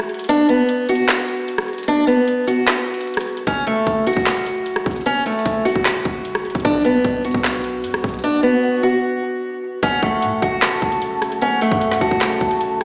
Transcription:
Already playing: steel-string acoustic guitar F#4
0.09 closed hi-hat
0.14 closed hi-hat
0.19 closed hi-hat
0.24 closed hi-hat
0.29 steel-string acoustic guitar D4, closed hi-hat
0.49 steel-string acoustic guitar B3, closed hi-hat
0.69 closed hi-hat
0.89 steel-string acoustic guitar F#4, closed hi-hat
0.95 closed hi-hat
1.02 closed hi-hat
1.09 snare, clap, closed hi-hat
1.28 closed hi-hat
1.48 closed hi-hat
1.58 cross-stick
1.68 closed hi-hat
1.73 closed hi-hat
1.78 closed hi-hat
1.83 closed hi-hat
1.88 steel-string acoustic guitar D4, closed hi-hat
2.07 steel-string acoustic guitar B3, closed hi-hat
2.28 closed hi-hat
2.47 steel-string acoustic guitar F#4, closed hi-hat
2.67 snare, clap, closed hi-hat
2.87 closed hi-hat
2.94 closed hi-hat
3.01 closed hi-hat
3.07 closed hi-hat
3.14 cross-stick, closed hi-hat
3.21 closed hi-hat
3.27 closed hi-hat
3.37 closed hi-hat
3.47 808-style bass F#1, steel-string acoustic guitar C#4, kick, closed hi-hat
3.67 steel-string acoustic guitar A3, closed hi-hat
3.87 808-style bass F#1, kick, closed hi-hat
4.07 steel-string acoustic guitar F#4, closed hi-hat
4.13 808-style bass F#1, kick, closed hi-hat
4.20 closed hi-hat
4.26 snare, clap, closed hi-hat
4.46 closed hi-hat
4.66 closed hi-hat
4.76 cross-stick
4.86 808-style bass F#1, kick, closed hi-hat
4.91 closed hi-hat
4.96 closed hi-hat
5.01 closed hi-hat
5.06 steel-string acoustic guitar C#4, closed hi-hat
5.26 steel-string acoustic guitar A3, closed hi-hat
5.32 closed hi-hat
5.39 closed hi-hat
5.45 808-style bass F#1, kick, closed hi-hat
5.65 steel-string acoustic guitar F#4, open hi-hat
5.76 808-style bass F#1, kick
5.85 snare, clap, closed hi-hat
6.05 808-style bass F#1, kick, closed hi-hat
6.25 808-style bass G1, closed hi-hat
6.35 cross-stick
6.45 closed hi-hat
6.50 closed hi-hat
6.55 808-style bass F#1, kick, closed hi-hat
6.60 closed hi-hat
6.65 808-style bass B1, steel-string acoustic guitar D4, kick, closed hi-hat, swell
6.85 steel-string acoustic guitar B3, closed hi-hat
7.04 808-style bass B1, kick, closed hi-hat
7.24 808-style bass D2, steel-string acoustic guitar F#4, closed hi-hat
7.31 808-style bass B1, kick, closed hi-hat
7.38 closed hi-hat
7.44 snare, clap, closed hi-hat
7.64 closed hi-hat
7.84 808-style bass F#2, closed hi-hat
7.94 808-style bass B1, cross-stick
8.04 808-style bass B1, kick, closed hi-hat
8.09 closed hi-hat
8.14 closed hi-hat
8.19 closed hi-hat
8.24 steel-string acoustic guitar D4
8.43 steel-string acoustic guitar B3
8.83 steel-string acoustic guitar F#4
9.83 808-style bass F#1, ambient pad C#3 F#3 A3 F#4, steel-string acoustic guitar C#4, soft synth lead F#5, kick, closed hi-hat
10.02 808-style bass F#1, steel-string acoustic guitar A3, kick, closed hi-hat
10.22 808-style bass A2, closed hi-hat
10.32 808-style bass F#1
10.42 808-style bass F#1, steel-string acoustic guitar F#4, kick, closed hi-hat
10.62 soft synth lead A5, snare, clap, closed hi-hat
10.82 808-style bass F#1, kick, closed hi-hat
10.92 closed hi-hat
11.02 closed hi-hat
11.22 cross-stick, closed hi-hat
11.32 closed hi-hat
11.42 steel-string acoustic guitar C#4, soft synth lead F#5, closed hi-hat
11.52 808-style bass G1
11.61 steel-string acoustic guitar A3, open hi-hat
11.72 808-style bass F#2, kick
11.81 closed hi-hat
11.91 snare
12.01 808-style bass F#1, steel-string acoustic guitar F#4, soft synth lead A5, kick, closed hi-hat
12.11 808-style bass F#1, kick
12.21 snare, clap, closed hi-hat
12.41 808-style bass F#1, kick, closed hi-hat
12.51 closed hi-hat
12.61 closed hi-hat
12.71 808-style bass G1
12.81 soft synth lead G5, cross-stick, closed hi-hat

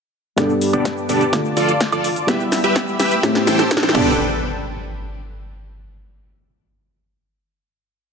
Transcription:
0.36 analog synth bass G1, felt piano G2 B3 D4 G4 A4, supersaw synth B3 D4 G4 A4 B4 D5 A5 D6, kick, snare, closed hi-hat, riser, cabasa
0.50 cabasa
0.61 open hi-hat, cabasa
0.73 analog synth bass G2, supersaw synth B3 D4 G4 A4 D5, closed hi-hat, cabasa, high woodblock
0.85 kick, snare, closed hi-hat, cabasa
0.97 cabasa
1.09 analog synth bass G1, supersaw synth B3 D4 G4 A4 D5, open hi-hat, cabasa
1.21 closed hi-hat, cabasa
1.32 felt piano D3 A3 D4 F4 A4, supersaw synth F4 D5, kick, snare, closed hi-hat, cabasa, high woodblock
1.45 cabasa
1.57 analog synth bass D2, supersaw synth F4 A4 D5, open hi-hat, cabasa
1.69 closed hi-hat, cabasa
1.81 kick, snare, closed hi-hat, cabasa
1.92 analog synth bass D2, supersaw synth F4 A4 D5, closed hi-hat, cabasa, high woodblock
2.04 open hi-hat, cabasa
2.16 closed hi-hat, cabasa
2.27 analog synth bass E2, felt piano G3 B3 E4 G4, supersaw synth G4 B4 E5 B5 E6, kick, snare, closed hi-hat, cabasa
2.40 cabasa
2.52 snare, open hi-hat, cabasa
2.64 analog synth bass E2, supersaw synth G4 B4 E5, closed hi-hat, cabasa
2.76 kick, snare, closed hi-hat, cabasa
2.88 cabasa
3.00 analog synth bass E2, supersaw synth G4 B4 E5, snare, open hi-hat, cabasa
3.11 closed hi-hat, cabasa
3.22 felt piano A2 A3 C4 E4 G4, supersaw synth C5 A5, kick, snare, closed hi-hat, cabasa
3.35 snare, cabasa
3.47 supersaw synth E4 G4 A4 C5 G5, snare, open hi-hat, cabasa
3.59 snare, closed hi-hat, cabasa
3.71 kick, snare, closed hi-hat, cabasa
3.77 snare
3.83 analog synth bass A2, supersaw synth E4 G4 A4 C5 G5, snare, closed hi-hat, cabasa
3.89 snare
3.93 analog synth bass G1, felt piano B3 D4 G4 A4, supersaw synth B3 D4 G4 A4 B4 D5 G5, kick, crash, impact

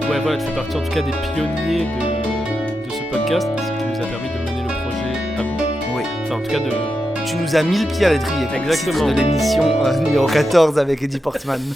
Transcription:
Already playing: bass clarinet A2
0.01 steel-string acoustic guitar E3 G3 C#4 E4, cuban tres C#4
0.24 steel-string acoustic guitar G3 C#4 E4
0.46 steel-string acoustic guitar E3 G3 C#4 E4, cuban tres E4
0.67 bass clarinet E2, steel-string acoustic guitar G3 C#4 E4
0.91 cuban tres G4, muted steel-string acoustic guitar stroke
1.12 steel-string acoustic guitar G3 C#4 E4, cuban tres C#4
1.34 bass clarinet D2, steel-string acoustic guitar E3 G3 C#4 E4
1.57 cuban tres F#4
1.78 steel-string acoustic guitar D3 A3 D4 F#4
2.00 steel-string acoustic guitar A3 D4 F#4, cuban tres D4
2.24 steel-string acoustic guitar D3 A3 D4 F#4, cuban tres A4
2.45 bass clarinet A2, steel-string acoustic guitar A3 D4 F#4, cuban tres F#4
2.68 muted steel-string acoustic guitar stroke
2.90 steel-string acoustic guitar A3 D4 F#4, cuban tres A4
3.13 bass clarinet A2, steel-string acoustic guitar D3 A3 D4 F#4, cuban tres D5
3.58 steel-string acoustic guitar E3 G3 C#4 E4, cuban tres C#4
3.80 steel-string acoustic guitar G3 C#4 E4
4.01 steel-string acoustic guitar E3 G3 C#4 E4, cuban tres E4
4.24 bass clarinet E2, steel-string acoustic guitar G3 C#4 E4
4.46 cuban tres G4, muted steel-string acoustic guitar stroke
4.68 steel-string acoustic guitar G3 C#4 E4, cuban tres C#4
4.91 bass clarinet D2, steel-string acoustic guitar E3 G3 C#4 E4
5.14 cuban tres F#4
5.37 steel-string acoustic guitar D3 A3 D4 F#4
5.59 steel-string acoustic guitar A3 D4 F#4, cuban tres D4
5.81 steel-string acoustic guitar D3 A3 D4 F#4, cuban tres A4
6.03 bass clarinet A2, steel-string acoustic guitar A3 D4 F#4, cuban tres F#4
6.25 muted steel-string acoustic guitar stroke
6.48 steel-string acoustic guitar A3 D4 F#4, cuban tres A4
6.70 bass clarinet A2, steel-string acoustic guitar D3 A3 D4 F#4, cuban tres D5
7.15 steel-string acoustic guitar E3 G3 C#4 E4, cuban tres C#4
7.38 steel-string acoustic guitar G3 C#4 E4
7.59 steel-string acoustic guitar E3 G3 C#4 E4, cuban tres E4
7.82 bass clarinet E2, steel-string acoustic guitar G3 C#4 E4
8.04 cuban tres G4, muted steel-string acoustic guitar stroke
8.26 steel-string acoustic guitar G3 C#4 E4, cuban tres C#4
8.49 steel-string acoustic guitar E3 G3 C#4 E4
8.72 cuban tres F#4
8.93 bass clarinet D2, steel-string acoustic guitar D3 A3 D4 F#4, nylon-string guitar A4
9.17 steel-string acoustic guitar A3 D4 F#4, cuban tres D4
9.38 steel-string acoustic guitar D3 A3 D4 F#4, cuban tres A4, nylon-string guitar E5
9.61 bass clarinet A2, steel-string acoustic guitar A3 D4 F#4, cuban tres D5
9.84 nylon-string guitar D5, muted steel-string acoustic guitar stroke
10.05 steel-string acoustic guitar A3 D4 F#4, cuban tres A4
10.27 bass clarinet A2, steel-string acoustic guitar D3 A3 D4 F#4
10.50 cuban tres E4, nylon-string guitar B4

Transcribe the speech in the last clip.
Ouais, voilà, tu fais partie en tout cas des pionniers de, de ce podcast qui nous a permis de mener le projet à bout. Oui. Enfin, en tout cas, de. Tu nous as mis le pied à l'étrier. Exactement. Titre de l'émission euh, numéro 14 avec Eddie Portman.